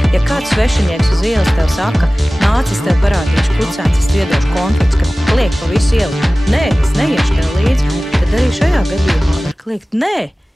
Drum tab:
HH |x-oxxxoxxxoxxxox|x-oxxxoxxxoxxxox|x-oxxxoxxxoxxxox|x-oxxxoxxxoxxxox|
CP |----x-x-----x---|----x-------x---|----x-x-----x---|----x-------x---|
SD |---------r---r--|---------r---r--|---------r---r--|---------r---r--|
BD |o---o---o---o---|o---o---o---o---|o---o---o---o---|o---o---o---o---|

HH |x-oxxxoxxxoxxxox|
CP |----x-x-----x---|
SD |---------r---r--|
BD |o---o---o---o---|